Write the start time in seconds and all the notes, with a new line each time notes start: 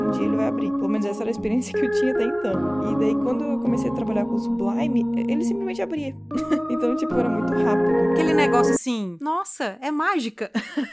Already playing: F2 C#3 G#3 C4 D#4
0.19 G#2 C#4
0.60 C#4
0.98 G#3
1.37 F#2
1.74 G#4
2.15 F4
2.51 F2 C#3 G#3 C4 D#4
2.86 C4
2.90 C#4
3.28 A#3
3.65 D#2 C#3 G#3 C4
4.07 A#3
4.81 C#2
5.97 G#1
6.31 D4
6.36 D#4
7.10 A#1 F3 G#3 C4 F4
7.52 G#4
7.89 A#4
8.26 C2 G#4
8.64 C#4 A#4